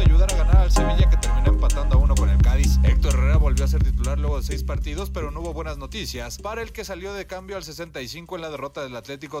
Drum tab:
HH |--x---x---x---x-|--x---x---x---x-|--x---x---x---x-|--x---x---x---x-|
BD |o---o---o---o---|o---o---o---o---|o---o---o---o---|o---o---o---o---|

HH |--x---x--xx---x-|
BD |o---o---o---o---|